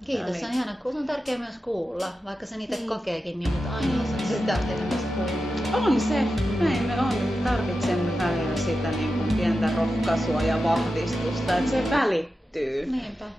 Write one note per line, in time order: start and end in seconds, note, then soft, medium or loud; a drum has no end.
0.53 closed hi-hat soft
1.26 closed hi-hat medium
2.00 closed hi-hat medium
2.72 closed hi-hat medium
3.44 3.80 D2 medium
3.44 5.28 D3 medium
3.44 6.35 A4 medium
3.44 9.25 D5 medium
3.44 6.34 F#5 medium
3.44 9.25 D6 medium
3.44 kick loud
3.44 ride medium
3.81 4.16 D2 medium
3.81 5.64 F#3 medium
3.81 4.53 A3 medium
3.81 ride medium
4.17 4.52 D2 medium
4.17 5.26 F#3 medium
4.17 5.62 A3 medium
4.17 ride medium
4.54 4.89 D2 medium
4.54 5.99 A3 medium
4.54 5.25 F#4 medium
4.54 kick medium
4.54 ride medium
4.89 5.25 D2 medium
4.89 6.36 D4 medium
4.89 5.62 D4 medium
4.89 snare loud
4.89 ride medium
5.27 5.62 D2 medium
5.27 6.37 F#3 medium
5.27 5.99 F#4 medium
5.27 ride medium
5.63 5.99 D2 medium
5.63 6.37 A3 medium
5.63 6.37 D4 medium
5.63 ride medium
6.00 6.35 D2 medium
6.00 6.37 A3 medium
6.00 6.37 F#4 medium
6.00 ride medium
6.36 6.72 G1 medium
6.36 8.19 G3 medium
6.36 7.08 G3 medium
6.36 11.98 B4 medium
6.36 9.26 G5 medium
6.36 kick loud
6.36 ride medium
6.73 7.08 G1 medium
6.73 7.45 B3 medium
6.73 7.09 B3 medium
6.73 ride medium
7.10 7.45 G1 medium
7.10 8.18 G3 medium
7.10 8.55 B3 medium
7.10 ride medium
7.45 7.81 G1 medium
7.45 8.91 B3 medium
7.45 8.17 G4 medium
7.45 kick medium
7.45 ride medium
7.82 8.18 G1 medium
7.82 8.55 D4 medium
7.82 9.29 D4 medium
7.82 snare loud
7.82 ride medium
8.18 8.54 B1 medium
8.18 9.28 G3 medium
8.18 8.91 G4 medium
8.18 ride medium
8.56 8.91 G1 medium
8.56 9.32 B3 medium
8.56 9.29 D4 medium
8.56 ride medium
8.92 9.27 G1 medium
8.92 9.31 B3 medium
8.92 9.29 G4 medium
8.92 ride medium
9.26 9.64 A1 medium
9.26 11.11 A3 medium
9.26 11.98 E5 medium
9.26 11.98 A5 medium
9.26 11.98 C#6 medium
9.30 kick loud
9.30 ride medium
9.64 10.00 A1 medium
9.64 11.48 B3 medium
9.64 10.36 E4 medium
9.64 ride medium
10.01 10.37 A1 medium
10.01 11.10 B3 medium
10.01 11.47 E4 medium
10.01 ride medium
10.38 10.73 A1 medium
10.38 11.83 E4 medium
10.38 11.11 C#5 medium
10.38 kick medium
10.38 ride medium
10.74 11.10 A1 medium
10.74 11.46 A4 medium
10.74 11.98 A4 medium
10.74 snare loud
10.74 ride medium
11.11 11.47 A1 medium
11.11 11.98 B3 medium
11.11 11.84 C#5 medium
11.11 ride medium
11.47 11.83 A1 medium
11.47 11.98 E4 medium
11.47 11.98 A4 medium
11.47 ride loud
11.84 11.98 A1 medium
11.84 11.98 E4 medium
11.84 11.98 C#5 medium
11.84 ride medium